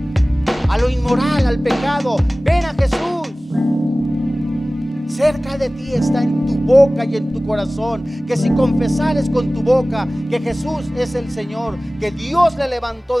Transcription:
Already playing: tine electric piano D#3 G3 A#3 C4 D4
0.16 sub bass C2, kick, closed hi-hat
0.46 snare, closed hi-hat
0.64 kick
0.78 sub bass B1, closed hi-hat
1.04 tine electric piano D#3 G3 A#3, closed hi-hat
1.10 tine electric piano C4 D4
1.38 kick, closed hi-hat
1.70 snare, closed hi-hat
2.00 closed hi-hat
2.18 kick, closed hi-hat
2.30 closed hi-hat
2.48 kick
2.61 closed hi-hat
2.79 kick
2.91 snare, closed hi-hat
3.24 closed hi-hat
3.50 tine electric piano D#3 G3 A#3
3.56 tine electric piano C4 D4
5.94 tine electric piano D#3 G3 A#3
6.00 tine electric piano C4 D4
8.35 tine electric piano D#3 G3
8.43 tine electric piano A#3 C4
8.50 tine electric piano D4

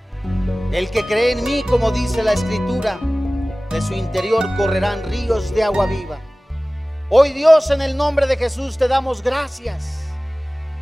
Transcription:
0.24 upright bass F#1, nylon-string guitar F#3
0.47 nylon-string guitar F#4 A#4 C#5
0.72 nylon-string guitar F#4 A#4 C#5
0.95 upright bass C#2, nylon-string guitar C#3, mandolin D#5
1.17 nylon-string guitar F#4 A#4 C#5
1.42 nylon-string guitar F#4 A#4 C#5, mandolin C#5
1.66 upright bass B1, nylon-string guitar B3, mandolin B4
1.88 nylon-string guitar F#4 B4 D#5
2.10 nylon-string guitar F#4 B4 D#5
2.14 mandolin A#4
2.28 mandolin C#5
2.34 upright bass F#2, nylon-string guitar F#3, mandolin B4
2.57 nylon-string guitar F#4 B4 D#5
2.79 nylon-string guitar F#4 B4 D#5, mandolin D#5
3.01 upright bass C#2, nylon-string guitar C#4
3.25 nylon-string guitar B4 C#5 F5
3.49 nylon-string guitar B4 C#5 F5
3.71 upright bass G#1, nylon-string guitar G#3, mandolin D#5
3.91 nylon-string guitar B4 C#5 F5
4.15 nylon-string guitar B4 C#5 F5, mandolin C#5
4.38 upright bass F#2, nylon-string guitar F#3, mandolin F#5
4.60 nylon-string guitar F#4 A#4 C#5
4.81 nylon-string guitar F#4 A#4 C#5
5.06 upright bass C#2, nylon-string guitar C#3
5.29 nylon-string guitar F#4 A#4 C#5
5.51 nylon-string guitar F#4 A#4 C#5
5.72 upright bass F#1, nylon-string guitar F#2 C#3 A#3 F#4 C#5 F#5, mandolin A#5

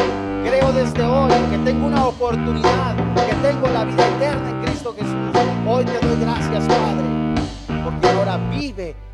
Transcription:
Already playing: picked electric bass G2
0.46 snare
0.61 picked electric bass D#2, kick, open hi-hat
0.95 picked electric bass D#2, kick
1.29 snare, open hi-hat
1.96 kick, open hi-hat
2.30 picked electric bass D#2
2.64 picked electric bass A#1, snare, open hi-hat
2.98 high tom
3.16 snare
3.31 picked electric bass C2, kick, open hi-hat
3.65 picked electric bass C2, kick, snare
3.98 snare, open hi-hat
4.33 kick
4.67 kick, open hi-hat
5.01 picked electric bass C2
5.33 picked electric bass A#1, snare, open hi-hat
5.86 snare
6.02 picked electric bass D#2, kick, open hi-hat
6.35 picked electric bass D#2, kick
6.69 snare, open hi-hat
7.36 kick, open hi-hat
7.69 picked electric bass D#2
8.03 picked electric bass A#1, snare, open hi-hat

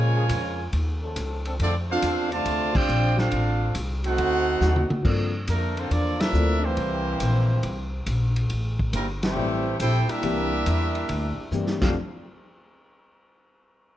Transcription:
Already playing: upright bass A#2, trombone section C#3 F3 G#3, trumpet section F4 A#4 C#5 G#5
0.15 trombone section F3 A#3 C#4 G#4
0.29 upright bass F2, kick, hi-hat pedal, ride
0.72 upright bass D#2, kick, ride
1.02 trombone section F3 C#4 D#4 A4
1.16 upright bass C#2, kick, hi-hat pedal, ride
1.45 trombone section F3 C4 D4 A4, ride
1.59 upright bass F2, trombone section D3 A3 D4, trumpet section C4 F4 A4 D5, kick, ride
1.90 trombone section C4 D4 F4, trumpet section D4 A4 C5 F5
2.02 upright bass E2, trombone section F3 C4 D4 A4, kick, hi-hat pedal, ride
2.31 trombone section C3 D3 A3, trumpet section F4 C5 D5 A5, ride
2.45 upright bass D2, kick, ride
2.74 trombone section C4 D4 G4, trumpet section F4 C5 D5 G5, kick, crash
2.88 upright bass A#1, hi-hat pedal
3.17 trombone section F3 C4 D4 F4 G4, trumpet section D4 A4 C5 F5, snare
3.31 upright bass A1, kick, ride
3.75 upright bass C2, kick, hi-hat pedal, ride
4.04 trombone section A3 C4 F#4, trumpet section D#4 A4 C5 F#5, ride
4.18 upright bass D2, kick, ride
4.61 upright bass D#2, trombone section D#3 C4 D4 F#4, snare, hi-hat pedal
4.76 high tom
4.90 muted upright bass stroke, high tom
5.03 upright bass G2, upright piano F3 A#3 C4 D4 A4, kick, crash
5.48 upright bass F2, trombone section D3 F3 A#3, trumpet section A3 D4 A#4, kick, hi-hat pedal, ride
5.77 trombone section D3 F3 C4, trumpet section A#3 F4 A4 C5, ride
5.89 upright bass E2, trombone section F3 A#3 D4, trumpet section A#3 F4 A4 D5, kick, ride
6.19 trombone section F3 A#3 E4, trumpet section D4 A4 A#4 E5, snare, ride
6.33 upright bass D2, upright piano F3 A#3 C4 D4 A4, hi-hat pedal
6.63 trombone section E3 G3 C4, trumpet section A#3 E4 G4 C5
6.77 upright bass C2, kick, ride
7.20 upright bass A#1, kick, hi-hat pedal, ride
7.63 upright bass C2, kick, ride
8.06 upright bass A#1, kick, hi-hat pedal, ride
8.36 ride
8.50 upright bass A1, kick, ride
8.79 kick
8.93 upright bass G1, trumpet section G3 C4 E4 A#4, trombone section A#3, kick, hi-hat pedal, ride
9.23 trombone section E3 G3 C4, trumpet section A3 E4 G4 C5, snare, ride
9.35 upright bass A1, upright piano G3 A3 C4 E4 G4
9.80 upright bass A#1, trombone section C4 E4 G4, trumpet section E4 A4 C5 G5, kick, hi-hat pedal, ride
10.08 trombone section G3 A#3 E4, trumpet section D4 G4 A#4 E5, muted upright bass stroke, ride
10.22 upright bass C2, upright piano E3 A#3 C4 D4 G4, kick, ride
10.66 upright bass E2, kick, hi-hat pedal, ride
10.95 ride
11.09 upright bass D2, kick, ride
11.38 muted upright bass stroke
11.51 upright bass G2, upright piano E3 A#3 C4 D4 G4, hi-hat pedal
11.67 snare
11.81 upright bass F1, trombone section F2 C3 D3 A3, upright piano F3 A3 C4 D4 G4, trumpet section D4 A4 C5 F5, kick, snare, crash

